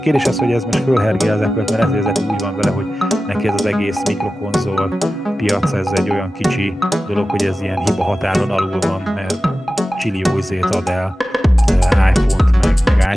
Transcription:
Already playing: ambient pad C#4 B4 F#5
0.15 low woodblock
0.25 fm bass F#1, synth pluck F#3, closed hi-hat
0.39 low woodblock
0.73 fm bass F#1, synth pluck F#3, closed hi-hat, mid tom
0.97 high woodblock
1.11 synth pluck F#3
1.21 fm bass F#1, synth pluck E3, closed hi-hat
1.44 synth pluck G#3
1.68 fm bass F#1, closed hi-hat
1.82 mid tom, high woodblock
2.06 low woodblock
2.16 fm bass F#1, synth pluck F#3, closed hi-hat
2.30 low woodblock
2.40 closed hi-hat
2.63 fm bass F#1, synth pluck F#3, closed hi-hat, mid tom
3.01 synth pluck F#3, high woodblock
3.11 fm bass F#1, synth pluck A3, closed hi-hat
3.35 synth pluck G#3
3.49 low woodblock
3.59 fm bass F#1, closed hi-hat
3.73 synth pluck G#3
3.97 low woodblock
4.06 fm bass F#1, synth pluck F#3, closed hi-hat
4.20 low woodblock
4.54 fm bass F#1, synth pluck F#4, closed hi-hat, mid tom
4.78 high woodblock
4.92 synth pluck F#3
5.01 fm bass F#1, synth pluck E3, closed hi-hat
5.25 synth pluck G#3
5.49 fm bass F#1, closed hi-hat
5.63 mid tom, high woodblock
5.87 ambient pad E5, low woodblock
5.97 fm bass F#1, synth pluck F#3, closed hi-hat
6.11 low woodblock
6.44 fm bass F#1, synth pluck F#4, closed hi-hat, mid tom
6.82 synth pluck F#3, high woodblock
6.92 fm bass F#1, synth pluck E3, closed hi-hat
7.16 synth pluck G#3
7.30 low woodblock
7.40 fm bass F#1, closed hi-hat
7.77 low woodblock
7.87 fm bass F#1, synth pluck F#3, closed hi-hat
8.01 low woodblock
8.35 fm bass F#1, synth pluck F#4, closed hi-hat, mid tom
8.59 high woodblock
8.73 synth pluck F#3
8.82 fm bass F#1, synth pluck E3, closed hi-hat
9.06 synth pluck G#3
9.30 fm bass F#1, closed hi-hat
9.44 mid tom, high woodblock
9.68 low woodblock
9.78 fm bass F#1, synth pluck F#3, closed hi-hat
9.92 low woodblock
10.02 closed hi-hat
10.25 fm bass F#1, synth pluck F#4, closed hi-hat, mid tom
10.63 synth pluck F#3, high woodblock
10.73 fm bass F#1, closed hi-hat
10.87 closed hi-hat, low woodblock
11.21 cross-stick
11.35 cross-stick
11.44 kick
11.58 low woodblock, shaker
11.68 fm bass F#1, synth pluck F#3, closed hi-hat
11.77 ambient pad F#5
11.82 low woodblock, shaker
11.92 kick, cross-stick, closed hi-hat
12.16 fm bass F#1, synth pluck F#4, closed hi-hat, mid tom
12.30 shaker
12.40 kick, high woodblock
12.54 synth pluck F#3
12.63 fm bass F#1, synth pluck E3, closed hi-hat
12.77 shaker
12.87 synth pluck G#3, kick, cross-stick
13.01 shaker

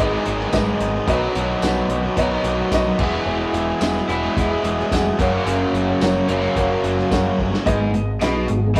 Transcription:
Already playing: picked electric bass G#1, overdriven electric guitar G#2 D#3 G#3 B3 D#4 G#4, tonewheel organ D#4 G#4 B4 D#5, upright piano G#4
0.00 overdriven electric guitar G#2 D#3 G#3 B3 D#4, upright piano B4 D#5
0.12 overdriven electric guitar G#3 B3 D#4 G#4
0.26 picked electric bass G#1, overdriven electric guitar G#2 D#3 G#3 B3 D#4 G#4, closed hi-hat
0.40 overdriven electric guitar G#3 B3 D#4 G#4, snare
0.52 picked electric bass G#1, overdriven electric guitar G#2 D#3 G#3 B3 D#4 G#4, upright piano G#4 B4 D#5, kick, snare, closed hi-hat, tambourine
0.68 overdriven electric guitar G#3 B3 D#4 G#4
0.80 picked electric bass G#1, overdriven electric guitar G#2 D#3 G#3 B3 D#4 G#4, closed hi-hat
0.94 overdriven electric guitar G#3 B3 D#4 G#4
1.06 picked electric bass B1, overdriven electric guitar B2 D#3 F#3 B3 D#4 F#4, tonewheel organ D#4 F#4 B4 C#5, upright piano B4 C#5 D#5, kick, closed hi-hat
1.35 picked electric bass B1, overdriven electric guitar B2 F#3 B3 D#4 F#4, closed hi-hat
1.62 picked electric bass B1, overdriven electric guitar B2 F#3 B3 D#4 F#4, upright piano B4 C#5 F#5, snare, closed hi-hat, tambourine
1.89 picked electric bass B1, overdriven electric guitar B2 F#3 B3, muted overdriven electric guitar stroke, closed hi-hat
2.03 overdriven electric guitar B3 D#4 F#4
2.16 picked electric bass B1, overdriven electric guitar B2 D#3 F#3 B3 D#4, upright piano B4 C#5 D#5, kick, closed hi-hat
2.31 overdriven electric guitar B3 D#4 F#4
2.43 picked electric bass B1, overdriven electric guitar B2 F#3 B3 D#4, closed hi-hat
2.47 overdriven electric guitar F#4
2.58 overdriven electric guitar B3 D#4 F#4
2.71 picked electric bass B1, overdriven electric guitar B2 F#3 B3 D#4 F#4, upright piano B4 C#5 D#5, kick, snare, closed hi-hat, tambourine
2.86 overdriven electric guitar B3 D#4 F#4
2.99 picked electric bass E1, overdriven electric guitar E2 B2 E3 G#3 B3 E4 G#4, tonewheel organ E4 F#4 G#4 B4, upright piano G#4 E5 F#5, kick, crash
3.13 overdriven electric guitar E3 G#3 B3 G#4
3.26 picked electric bass E1, overdriven electric guitar E2 B2 E3 G#3 B3
3.30 overdriven electric guitar G#4
3.53 picked electric bass E1, overdriven electric guitar E2 B2 E3 G#3 B3 G#4, closed hi-hat
3.80 picked electric bass E1, overdriven electric guitar E2 B2 E3 G#3 B3 G#4, upright piano G#4 E5 G#5, snare, closed hi-hat, tambourine
3.96 snare
4.08 picked electric bass E1, overdriven electric guitar E2 B2 E3 G#3 B3 E4, muted overdriven electric guitar stroke, closed hi-hat
4.23 overdriven electric guitar E3 G#3 B3 G#4
4.36 picked electric bass E1, overdriven electric guitar E2 B2 E3, upright piano G#4 E5 F#5, kick, closed hi-hat
4.51 overdriven electric guitar E3 G#3 B3 G#4
4.63 picked electric bass E1, overdriven electric guitar E2 B2 E3 G#3 B3 G#4, closed hi-hat
4.78 overdriven electric guitar E3 G#3 B3 G#4, snare
4.91 picked electric bass F1, overdriven electric guitar E2 B2 E3 G#3 B3 G#4, upright piano G#4 E5 F#5, kick, snare, closed hi-hat, tambourine
5.05 overdriven electric guitar E3 G#3 B3 G#4
5.19 picked electric bass F#1, overdriven electric guitar F#2 C#3 F#3 A#3 C#4 F#4, tonewheel organ C#4 F#4 A#4 C#5, upright piano A#4 C#5 F#5, kick, closed hi-hat
5.32 overdriven electric guitar F#3 A#3 C#4 F#4
5.46 picked electric bass F#1, overdriven electric guitar F#2 C#3 F#3 A#3 C#4 F#4, closed hi-hat
5.73 picked electric bass F#1, overdriven electric guitar F#2 C#3 F#3 A#3 C#4 F#4, closed hi-hat
6.00 picked electric bass F#1, overdriven electric guitar F#2 C#3 F#3 A#3 C#4 F#4, upright piano A#4 C#5 F#5, snare, closed hi-hat, tambourine
6.28 picked electric bass F#1, overdriven electric guitar F#2 C#3 F#3 A#3 C#4, muted overdriven electric guitar stroke, closed hi-hat
6.41 overdriven electric guitar F#3 A#3 C#4 F#4
6.56 picked electric bass F#1, overdriven electric guitar F#2 C#3 F#3, upright piano A#4 C#5 F#5, kick, closed hi-hat
6.68 overdriven electric guitar F#3 A#3 C#4 F#4
6.83 picked electric bass F#1, overdriven electric guitar F#2 C#3 F#3 A#3 C#4 F#4, closed hi-hat
6.97 overdriven electric guitar F#3 A#3 C#4 F#4, snare
7.10 picked electric bass F#1, overdriven electric guitar F#2 C#3 F#3 A#3 C#4 F#4, upright piano A#4 C#5 F#5, kick, snare, closed hi-hat, tambourine
7.23 overdriven electric guitar F#3 A#3 C#4 F#4
7.38 picked electric bass G1, overdriven electric guitar F#2 C#3 F#3 A#3 C#4 F#4, kick
7.52 overdriven electric guitar F#3 A#3 C#4 F#4, snare
7.65 picked electric bass G#1, overdriven electric guitar G#2, tonewheel organ D#3 G#3 B3, upright piano G#4 B4 D#5, kick, closed hi-hat
7.92 picked electric bass G#1, overdriven electric guitar G#2, closed hi-hat
8.20 picked electric bass B1, overdriven electric guitar B2, tonewheel organ C#4, upright piano G#4 B4 D#5, snare, closed hi-hat, tambourine
8.36 tonewheel organ D#4
8.48 picked electric bass G#1, overdriven electric guitar G#2, tonewheel organ D#3 G#3 B3 F#4, closed hi-hat
8.61 tonewheel organ G4
8.66 tonewheel organ G#4
8.74 picked electric bass C#2, overdriven electric guitar C#3, upright piano G#4 B4, kick, closed hi-hat

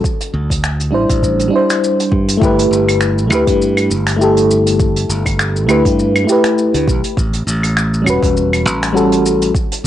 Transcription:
0.04 kick, shaker
0.20 closed hi-hat, shaker
0.34 fingered electric bass D2
0.50 kick, closed hi-hat, shaker
0.64 finger snap, shaker
0.80 closed hi-hat, shaker
0.91 fingered electric bass A1, fm electric piano G3 D4 E4 C5
1.09 fingered electric bass A1, kick, closed hi-hat, shaker
1.23 kick, shaker
1.39 closed hi-hat, shaker
1.48 fm electric piano G3 D4
1.53 fm electric piano E4 C5
1.70 finger snap, closed hi-hat, shaker
1.84 shaker
2.00 closed hi-hat, shaker
2.12 fingered electric bass G2, kick
2.28 closed hi-hat, shaker
2.37 fm electric piano A3 E4
2.41 fingered electric bass G1, fm electric piano G4 B4, kick, shaker
2.59 closed hi-hat, shaker
2.71 fingered electric bass G1, shaker
2.88 closed hi-hat, claves, shaker
3.01 finger snap, shaker
3.18 shaker
3.27 fingered electric bass D2, fm electric piano A3 E4, claves
3.32 fm electric piano G4 B4, shaker
3.47 fingered electric bass G2, kick, closed hi-hat, shaker
3.62 shaker
3.77 closed hi-hat, claves, shaker
3.90 fingered electric bass G1, shaker
4.06 finger snap, closed hi-hat, shaker
4.16 fm electric piano A3 E4
4.21 fm electric piano G4 A4, shaker
4.37 closed hi-hat, shaker
4.51 shaker
4.66 closed hi-hat, shaker
4.80 kick, shaker
4.96 closed hi-hat, shaker
5.09 fingered electric bass G1, shaker
5.26 kick, closed hi-hat, claves, shaker
5.39 finger snap, shaker
5.56 shaker
5.67 fingered electric bass D2, fm electric piano A3 E4 G4, claves, shaker
5.71 fm electric piano B4
5.85 fingered electric bass G2, kick, closed hi-hat, shaker
5.99 shaker
6.15 closed hi-hat, claves, shaker
6.24 fm electric piano A3 E4
6.29 fm electric piano G4 B4, shaker
6.44 finger snap, closed hi-hat, shaker
6.58 shaker
6.74 fingered electric bass D2, closed hi-hat, shaker
6.88 fingered electric bass B1, kick, shaker
7.04 closed hi-hat, shaker
7.17 fingered electric bass A1, kick, shaker
7.33 closed hi-hat, shaker
7.47 fingered electric bass A1, shaker
7.63 closed hi-hat, claves, shaker
7.77 finger snap, shaker
7.94 shaker
8.02 fm electric piano G3 C#4
8.06 fingered electric bass E1, fm electric piano F#4 B4, claves, shaker
8.22 fingered electric bass E1, kick, closed hi-hat, shaker
8.37 shaker
8.53 closed hi-hat, claves, shaker
8.66 fingered electric bass A1, shaker
8.82 finger snap, closed hi-hat, shaker
8.93 fm electric piano G3 C#4 F#4 A4
8.97 shaker
9.12 closed hi-hat, shaker
9.26 shaker
9.42 closed hi-hat, shaker
9.55 kick, shaker
9.72 closed hi-hat, shaker

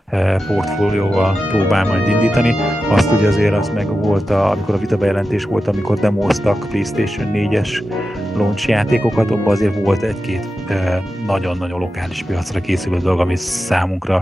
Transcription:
0.39 tuba D#2, euphonium D#4, woodwind section F#5, trumpet section F#5, glockenspiel F#6, concert bass drum, snare, crash
0.64 trombone section A#3 D#4, french horn section A#3 D#4 A#4, snare
0.76 snare
0.88 tuba A#1, concert bass drum, snare
1.12 french horn section A#3 D#4 A#4, trombone section A#3 D#4, trumpet section F5, woodwind section F5, glockenspiel F6, snare
1.25 snare
1.35 tuba D#2, euphonium A#3, woodwind section D#5, trumpet section D#5, glockenspiel D#6, concert bass drum, snare
1.60 french horn section A#3 D#4 A#4, trombone section A#3 D#4, woodwind section C#5, trumpet section C#5, glockenspiel C#6
1.73 snare
1.85 tuba A#1, trumpet section D#5, woodwind section D#5, glockenspiel D#6, concert bass drum, snare
2.09 french horn section A#3 D#4 A#4, trombone section A#3 D#4, snare
2.22 snare
2.32 tuba D#2, woodwind section F5, trumpet section F5, glockenspiel F6, concert bass drum, snare
2.57 trombone section G#3 D4, french horn section A#3 D4 G#4, snare
2.70 snare
2.81 tuba D#2, euphonium D4, trumpet section A#4, woodwind section A#4, glockenspiel A#5, concert bass drum, snare
3.05 trombone section G#3 D4, french horn section A#3 D4 G#4, snare
3.19 snare
3.30 tuba D#2, euphonium A#3, concert bass drum, snare
3.54 trombone section G#3 D4, french horn section A#3 D4 G#4
3.67 snare
3.78 tuba D#2, euphonium D4, concert bass drum, snare
4.02 trombone section G#3 D4, french horn section A#3 D4 G#4, trumpet section G#4, snare
4.15 snare
4.26 tuba D#2, euphonium D#4, trumpet section F#4, concert bass drum, snare, crash
4.51 trombone section F#3 A#3, french horn section A#3 D#4 F#4, woodwind section A#4 A#5
4.74 tuba A#1, euphonium F#4, concert bass drum, snare
4.87 snare
4.99 trombone section F#3 A#3, french horn section A#3 D#4 F#4, woodwind section A#4 A#5, trumpet section B4, snare
5.24 tuba D#2, trumpet section A#4, concert bass drum, snare
5.47 trombone section F#3 A#3, french horn section A#3 D#4 F#4, woodwind section A#4 A#5, trumpet section D#5
5.60 snare
5.72 tuba A#1, euphonium F#4, trumpet section C#5, concert bass drum, snare
5.84 snare
5.96 trombone section F#3 A#3, french horn section A#3 D#4 F#4, woodwind section A#4 A#5, trumpet section B4, snare
6.20 tuba D2, euphonium F4, trumpet section A#4, concert bass drum, snare
6.44 trombone section G#3 A#3, french horn section A#3 F4 G#4, woodwind section A#4 G#5
6.69 tuba D2, concert bass drum, snare
6.81 snare
6.93 trombone section G#3 A#3, french horn section A#3 F4 G#4, trumpet section G#4, woodwind section A#4 G#5, snare
7.18 tuba D#2, euphonium D#4, trumpet section F#4, concert bass drum, snare
7.42 trombone section F#3 A#3, french horn section A#3 D#4 F#4, woodwind section A#4 F#5
7.55 snare
7.66 tuba A#1, euphonium F#4, concert bass drum, snare
7.78 snare
7.89 trombone section F#3 A#3, french horn section A#3 D#4 F#4, woodwind section A#4 F#5, trumpet section B4, snare
8.14 tuba F#2, euphonium D#4, trumpet section A#4, concert bass drum, snare, crash
8.37 trombone section F#3 A#3, french horn section A#3 C#4 F#4, woodwind section A#4 F#5
8.63 tuba C#2, euphonium C#4, concert bass drum, snare
8.75 snare
8.87 trombone section F#3 A#3, french horn section A#3 C#4 F#4, woodwind section A#4 F#5, trumpet section D#5, snare
9.11 tuba G#2, euphonium F4, trumpet section C#5, concert bass drum, snare
9.35 trombone section F3 B3, french horn section F3 B3 F4, woodwind section B4 F5
9.48 snare
9.60 tuba G#2, euphonium D#4, concert bass drum, snare
9.72 snare
9.83 trombone section F3 B3, french horn section F3 B3 F4, trumpet section B4, woodwind section B4 F5, snare
10.08 tuba A#2, euphonium D4, trumpet section A#4, concert bass drum, snare
10.31 trombone section F3 A#3, french horn section F3 A#3 D4, woodwind section A#4 D5
10.57 tuba F2, concert bass drum, snare
10.69 snare
10.80 trombone section F3 A#3, french horn section F3 A#3 D4, woodwind section A#4 D5, snare
11.05 tuba A#2, concert bass drum, snare
11.29 trombone section F3 A#3, french horn section F3 A#3 D4, woodwind section A#4 D5
11.53 tuba F2, concert bass drum, snare
11.78 trombone section F3 A#3, french horn section F3 A#3 D4, trumpet section G#4, woodwind section A#4 D5
12.02 tuba D#2, trumpet section F#4, concert bass drum, snare, crash
12.26 trombone section F#3 A#3, french horn section F#3 A#3 D#4, woodwind section A#4 D#5
12.50 tuba A#1, euphonium D#4, concert bass drum, snare
12.63 snare
12.74 french horn section F#3 A#3 D#4, trombone section F#3 A#3, woodwind section A#4 D#5, trumpet section B4, snare
12.98 tuba D#2, euphonium F#4, trumpet section A#4, concert bass drum, snare
13.22 french horn section F#3 A#3 D#4, trombone section F#3 A#3, woodwind section A#4 D#5, trumpet section D#5
13.35 snare
13.47 tuba A#1, euphonium A#3, trumpet section C#5, concert bass drum, snare
13.60 snare

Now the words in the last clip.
portfólióval próbál majd indítani. Azt ugye azért az meg volt, a, amikor a vitabejelentés volt, amikor demoztak PlayStation 4-es launch játékokat, abban azért volt egy-két nagyon-nagyon lokális piacra készülő dolog, ami számunkra